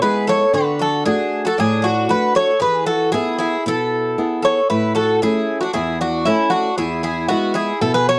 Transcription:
0.02 0.43 G#3 medium
0.02 0.44 B3 soft
0.02 0.43 E4 medium
0.02 0.26 G#4 medium
0.02 0.28 B4 medium
0.27 0.52 A4 medium
0.27 0.53 C#5 medium
0.53 1.04 D3 medium
0.53 0.78 F#4 medium
0.53 0.81 B4 medium
0.79 1.03 F#4 medium
0.79 1.05 A4 medium
1.06 1.47 A3 soft
1.06 1.42 D4 medium
1.06 1.47 D4 soft
1.06 1.48 F#4 medium
1.06 1.45 G#4 medium
1.45 1.57 F#4 medium
1.45 1.59 A4 medium
1.58 2.08 A2 medium
1.58 1.81 D4 medium
1.58 1.85 G#4 medium
1.82 2.07 D4 medium
1.82 2.10 F#4 medium
2.09 2.51 A3 medium
2.09 2.51 D4 soft
2.09 2.33 F#4 medium
2.09 2.51 F#4 medium
2.09 2.34 B4 medium
2.35 2.59 A4 medium
2.35 2.60 C#5 medium
2.60 3.12 E3 medium
2.60 2.84 G#4 medium
2.60 2.86 B4 medium
2.86 3.11 F#4 medium
2.86 3.12 A4 medium
3.12 3.55 B3 medium
3.12 3.38 E4 medium
3.12 3.55 E4 soft
3.12 3.37 G#4 medium
3.12 3.55 G#4 medium
3.39 3.64 E4 medium
3.39 3.63 G#4 medium
3.66 4.16 B2 medium
3.66 4.39 E4 medium
3.66 4.40 A4 medium
4.18 4.59 B3 medium
4.18 4.59 E4 soft
4.18 4.60 G#4 soft
4.42 4.67 A4 medium
4.42 4.68 C#5 medium
4.70 5.20 A2 medium
4.70 4.94 E4 medium
4.70 4.95 B4 medium
4.95 5.19 F#4 medium
4.95 5.19 A4 medium
5.22 5.64 A3 soft
5.22 5.64 C#4 soft
5.22 5.58 E4 medium
5.22 5.64 E4 medium
5.22 5.58 G#4 medium
5.61 5.73 D4 medium
5.61 5.72 F#4 medium
5.73 6.25 E2 medium
5.73 5.97 E4 medium
5.73 6.00 G#4 medium
6.01 6.24 D4 medium
6.01 6.27 F#4 medium
6.25 6.68 A3 soft
6.25 6.50 C#4 medium
6.25 6.68 C#4 soft
6.25 6.49 E4 medium
6.25 6.68 E4 medium
6.50 6.75 D4 medium
6.50 6.75 F#4 medium
6.78 7.28 E2 medium
6.78 7.02 E4 medium
6.78 7.01 G#4 medium
7.03 7.27 E4 medium
7.03 7.28 G#4 medium
7.28 7.71 G#3 soft
7.28 7.53 B3 medium
7.28 7.71 B3 soft
7.28 7.71 E4 medium
7.28 7.53 F#4 medium
7.54 7.79 E4 medium
7.54 7.79 G#4 medium
7.81 8.18 B2 medium
7.81 7.93 E4 medium
7.81 7.93 A4 medium
7.94 8.06 G#4 medium
7.94 8.08 B4 medium
8.09 8.18 A4 medium
8.09 8.18 C#5 medium

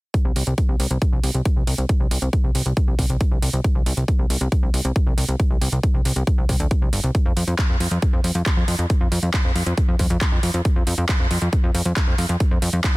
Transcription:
0.14 kick loud
0.14 closed hi-hat medium
0.25 0.32 C2 medium
0.36 0.43 C2 loud
0.36 open hi-hat loud
0.47 0.54 C2 medium
0.47 closed hi-hat medium
0.58 kick loud
0.58 closed hi-hat medium
0.69 0.76 C2 medium
0.80 0.87 C2 loud
0.80 open hi-hat loud
0.91 0.98 C2 medium
0.91 closed hi-hat medium
1.02 kick loud
1.02 closed hi-hat medium
1.13 1.20 C2 medium
1.23 1.31 C2 loud
1.23 open hi-hat loud
1.34 1.42 C2 medium
1.34 closed hi-hat medium
1.45 kick loud
1.45 closed hi-hat medium
1.56 1.64 C2 medium
1.67 1.74 C2 loud
1.67 open hi-hat loud
1.78 1.85 C2 medium
1.78 closed hi-hat medium
1.89 kick loud
1.89 closed hi-hat medium
2.00 2.07 C2 medium
2.11 2.18 C2 loud
2.11 open hi-hat loud
2.22 2.29 C2 medium
2.22 closed hi-hat medium
2.33 kick loud
2.33 closed hi-hat medium
2.44 2.51 C2 medium
2.55 2.62 C2 loud
2.55 open hi-hat loud
2.66 2.73 C2 medium
2.66 closed hi-hat medium
2.77 kick loud
2.77 closed hi-hat medium
2.88 2.95 C2 medium
2.99 3.06 C2 medium
2.99 kick medium
2.99 open hi-hat loud
3.10 3.17 C2 medium
3.10 closed hi-hat medium
3.21 kick loud
3.21 closed hi-hat medium
3.31 3.39 C2 medium
3.42 3.50 C2 loud
3.42 open hi-hat loud
3.53 3.61 C2 medium
3.53 closed hi-hat medium
3.64 kick loud
3.64 closed hi-hat medium
3.75 3.82 C2 medium
3.86 3.93 C2 loud
3.86 open hi-hat loud
3.97 4.04 C2 medium
3.97 closed hi-hat medium
4.08 kick loud
4.08 closed hi-hat medium
4.19 4.26 C2 medium
4.30 4.37 C2 loud
4.30 open hi-hat loud
4.41 4.48 C2 medium
4.41 closed hi-hat medium
4.52 kick loud
4.52 closed hi-hat medium
4.63 4.70 C2 medium
4.74 4.81 C2 medium
4.74 open hi-hat loud
4.85 4.92 C2 medium
4.85 closed hi-hat medium
4.96 kick loud
4.96 closed hi-hat medium
5.07 5.14 C2 medium
5.18 5.25 C2 loud
5.18 open hi-hat loud
5.28 5.36 C2 medium
5.28 closed hi-hat medium
5.40 kick loud
5.40 closed hi-hat medium
5.50 5.58 C2 medium
5.61 5.69 C2 loud
5.61 open hi-hat loud
5.72 5.79 C2 medium
5.72 closed hi-hat medium
5.83 kick loud
5.83 closed hi-hat medium
5.94 6.01 C2 medium
6.05 6.12 C2 loud
6.05 open hi-hat loud
6.16 6.23 C2 medium
6.16 closed hi-hat medium
6.27 kick loud
6.27 closed hi-hat medium
6.38 6.45 C2 medium
6.49 6.56 C2 medium
6.49 kick medium
6.49 open hi-hat loud
6.60 6.67 D2 medium
6.60 closed hi-hat medium
6.71 kick loud
6.71 closed hi-hat medium
6.82 6.89 C2 medium
6.93 7.00 G1 loud
6.93 open hi-hat loud
7.04 7.11 C2 medium
7.04 closed hi-hat medium
7.15 kick loud
7.15 closed hi-hat medium
7.26 7.33 F2 medium
7.37 7.44 F2 loud
7.37 open hi-hat loud
7.48 7.55 F2 medium
7.48 closed hi-hat medium
7.59 kick loud
7.59 clap loud
7.59 closed hi-hat medium
7.69 7.77 F2 medium
7.80 7.88 F2 loud
7.80 open hi-hat loud
7.91 7.98 F2 medium
7.91 closed hi-hat medium
8.02 kick loud
8.02 closed hi-hat medium
8.13 8.20 F2 medium
8.24 8.31 F2 medium
8.24 open hi-hat loud
8.35 8.42 F2 medium
8.35 closed hi-hat medium
8.46 kick loud
8.46 clap loud
8.46 closed hi-hat medium
8.57 8.64 F2 medium
8.68 8.75 F2 loud
8.68 open hi-hat loud
8.79 8.86 F2 medium
8.79 closed hi-hat medium
8.90 kick loud
8.90 closed hi-hat medium
9.01 9.08 F2 medium
9.12 9.19 F2 loud
9.12 open hi-hat loud
9.23 9.30 F2 medium
9.23 closed hi-hat medium
9.34 kick loud
9.34 clap loud
9.34 closed hi-hat medium
9.45 9.52 F2 medium
9.55 9.63 F2 loud
9.55 open hi-hat medium
9.66 9.74 F2 medium
9.66 closed hi-hat medium
9.77 kick loud
9.77 closed hi-hat medium
9.88 9.96 F2 medium
9.99 10.07 F2 loud
9.99 kick medium
9.99 open hi-hat loud
10.10 10.17 F2 medium
10.10 closed hi-hat medium
10.21 kick loud
10.21 clap loud
10.21 closed hi-hat medium
10.32 10.39 F2 medium
10.43 10.50 F2 loud
10.43 open hi-hat loud
10.54 10.61 F2 medium
10.54 closed hi-hat medium
10.65 kick loud
10.65 closed hi-hat medium
10.76 10.83 F2 medium
10.87 10.94 F2 loud
10.87 open hi-hat loud
10.98 11.05 F2 medium
10.98 closed hi-hat medium
11.09 kick loud
11.09 clap loud
11.09 closed hi-hat medium
11.20 11.27 F2 medium
11.31 11.38 F2 loud
11.31 open hi-hat medium
11.42 11.49 F2 medium
11.42 closed hi-hat medium
11.53 kick loud
11.53 closed hi-hat medium
11.64 11.71 F2 medium
11.75 11.82 F2 loud
11.75 open hi-hat medium
11.85 11.93 F2 medium
11.85 closed hi-hat medium
11.96 kick loud
11.96 clap loud
11.96 closed hi-hat medium
12.07 12.15 F2 medium
12.18 12.26 F2 loud
12.18 open hi-hat loud
12.29 12.36 F2 medium
12.29 closed hi-hat medium
12.40 kick loud
12.40 closed hi-hat medium
12.51 12.58 F2 medium
12.62 12.69 F2 loud
12.62 open hi-hat loud
12.73 12.80 F2 medium
12.73 closed hi-hat medium
12.84 kick loud
12.84 clap loud
12.84 closed hi-hat medium

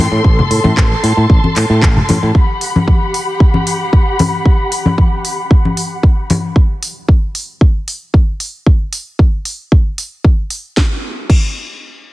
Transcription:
0.00 2.31 A4 medium
0.00 0.22 G5 medium
0.00 2.31 C6 loud
0.12 0.19 A2 medium
0.24 0.41 A1 medium
0.24 2.33 A5 medium
0.24 kick loud
0.39 low conga medium
0.51 0.59 A2 medium
0.51 open hi-hat loud
0.64 0.72 A2 medium
0.64 high conga medium
0.77 0.93 A1 medium
0.77 kick loud
0.77 clap loud
1.03 1.12 A2 medium
1.03 open hi-hat medium
1.17 1.25 A2 medium
1.30 1.38 A1 medium
1.30 kick loud
1.44 high conga medium
1.56 1.64 A2 medium
1.56 clap medium
1.56 open hi-hat loud
1.70 1.84 A2 medium
1.82 1.99 A1 medium
1.82 kick loud
1.82 clap loud
1.97 low conga medium
2.09 2.17 A2 medium
2.09 open hi-hat medium
2.09 high conga loud
2.23 2.30 A2 medium
2.35 6.53 G4 medium
2.35 6.53 F#5 medium
2.35 6.53 B5 medium
2.35 kick loud
2.61 open hi-hat medium
2.76 high conga medium
2.88 kick medium
3.14 open hi-hat medium
3.40 kick loud
3.54 high conga medium
3.67 open hi-hat medium
3.93 kick medium
4.19 open hi-hat medium
4.19 high conga loud
4.46 kick loud
4.72 open hi-hat loud
4.86 high conga medium
4.98 kick medium
5.25 open hi-hat medium
5.51 kick loud
5.65 high conga medium
5.77 open hi-hat medium
6.03 kick medium
6.30 open hi-hat medium
6.30 high conga medium
6.56 kick medium
6.83 open hi-hat medium
7.09 kick medium
7.35 open hi-hat medium
7.61 kick loud
7.88 open hi-hat medium
8.14 kick medium
8.40 open hi-hat medium
8.67 kick loud
8.93 open hi-hat medium
9.19 kick medium
9.45 open hi-hat medium
9.72 kick loud
9.98 open hi-hat medium
10.24 kick medium
10.50 open hi-hat medium
10.77 kick loud
10.77 snare medium
11.30 kick loud
11.30 crash medium

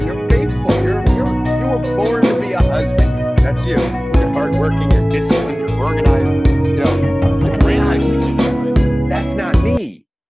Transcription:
0.00 0.15 G#1 medium
0.00 1.06 G#2 medium
0.00 0.68 D#3 medium
0.00 1.02 F#3 medium
0.00 1.03 B3 medium
0.00 1.03 D#4 medium
0.00 0.28 F#4 medium
0.00 0.29 G#4 loud
0.00 1.04 G#4 medium
0.10 0.49 B3 medium
0.29 0.61 B1 medium
0.29 0.87 F#4 medium
0.29 0.70 G#4 medium
0.29 kick medium
0.29 closed hi-hat medium
0.49 1.64 B3 medium
0.49 closed hi-hat soft
0.68 0.99 G#1 medium
0.68 2.22 D#3 medium
0.68 1.26 F#4 loud
0.68 snare loud
0.68 closed hi-hat medium
0.87 1.25 F#4 medium
0.87 closed hi-hat soft
1.04 2.14 B1 medium
1.04 1.44 B2 medium
1.04 4.09 F#3 medium
1.04 4.10 B3 medium
1.04 4.11 D#4 medium
1.04 kick medium
1.04 closed hi-hat medium
1.09 4.12 A#5 medium
1.25 1.44 F#4 medium
1.25 closed hi-hat soft
1.45 2.97 B2 medium
1.45 1.82 F#4 medium
1.45 1.85 D#5 loud
1.45 closed hi-hat medium
1.64 2.01 D#4 medium
1.83 2.39 F#4 medium
1.83 2.62 B4 loud
1.83 closed hi-hat medium
2.03 2.58 D#4 medium
2.03 snare soft
2.03 closed hi-hat soft
2.22 3.74 F#3 medium
2.22 snare loud
2.22 closed hi-hat medium
2.41 2.78 F#4 medium
2.41 closed hi-hat soft
2.59 3.22 B1 loud
2.59 3.16 D#4 medium
2.59 3.00 C#5 loud
2.59 kick medium
2.59 closed hi-hat medium
2.79 2.97 F#4 medium
2.79 closed hi-hat medium
2.98 4.22 B2 medium
2.98 3.35 F#4 medium
2.98 3.37 D#5 loud
2.98 kick medium
2.98 closed hi-hat medium
3.17 3.55 D#4 medium
3.36 4.14 B1 medium
3.36 3.93 F#4 medium
3.36 4.55 B4 loud
3.36 kick medium
3.36 closed hi-hat medium
3.56 4.22 D#4 medium
3.56 closed hi-hat soft
3.75 4.13 F#3 medium
3.75 snare loud
3.75 closed hi-hat medium
3.94 4.22 F#4 medium
3.94 closed hi-hat soft
4.12 4.45 A1 medium
4.12 6.02 E3 medium
4.12 4.53 A3 medium
4.12 6.03 C#4 medium
4.12 kick medium
4.12 closed hi-hat medium
4.16 6.04 G#5 medium
4.33 4.51 G#4 medium
4.33 closed hi-hat soft
4.52 5.45 A1 loud
4.52 4.91 G#4 medium
4.52 4.94 C#5 loud
4.52 closed hi-hat medium
4.71 5.09 E4 medium
4.91 5.71 A4 loud
4.91 kick medium
4.91 closed hi-hat medium
5.10 5.66 E4 medium
5.10 closed hi-hat soft
5.29 6.28 C#4 medium
5.29 snare loud
5.29 closed hi-hat medium
5.48 5.86 G#4 medium
5.48 closed hi-hat soft
5.68 5.99 A1 medium
5.68 6.14 E4 medium
5.68 6.84 A#4 medium
5.68 closed hi-hat medium
5.86 6.06 G#4 medium
5.86 closed hi-hat medium
6.04 6.37 F#1 medium
6.04 7.56 F#3 medium
6.04 7.68 F#3 medium
6.04 7.57 C#4 medium
6.04 7.58 D#4 medium
6.04 6.44 A#4 medium
6.04 kick medium
6.04 closed hi-hat medium
6.09 7.59 A#4 medium
6.25 6.63 D#4 medium
6.45 6.76 F1 medium
6.45 7.02 A#4 medium
6.45 kick medium
6.45 closed hi-hat medium
6.64 7.21 D#4 medium
6.64 closed hi-hat soft
6.84 7.15 F#1 medium
6.84 8.38 C#4 medium
6.84 7.58 C#5 loud
6.84 snare medium
7.03 7.40 A#4 medium
7.03 high tom medium
7.22 7.53 G#1 medium
7.22 7.69 D#4 medium
7.22 mid tom medium
7.41 7.68 A#4 medium
7.41 floor tom medium
7.58 8.53 C#2 loud
7.58 9.78 C#3 medium
7.58 9.78 G#3 medium
7.58 9.78 C#4 medium
7.58 9.78 E4 medium
7.58 kick loud
7.58 crash medium
7.62 7.97 G#4 loud
7.62 7.68 A#4 medium
7.69 9.78 B3 medium
7.99 9.14 E4 medium
7.99 8.41 A#4 medium
7.99 closed hi-hat medium
8.19 snare soft
8.19 closed hi-hat soft
8.38 9.52 B3 medium
8.38 9.11 B4 loud
8.38 snare loud
8.38 closed hi-hat medium
8.76 9.38 C#2 medium
8.76 9.78 G#4 medium
8.76 kick medium
8.76 closed hi-hat medium
9.09 9.19 D#5 medium
9.15 9.78 E4 medium
9.15 9.78 C#5 loud
9.15 closed hi-hat medium
9.54 9.78 E2 medium
9.54 9.78 B3 medium
9.54 kick medium
9.54 closed hi-hat medium

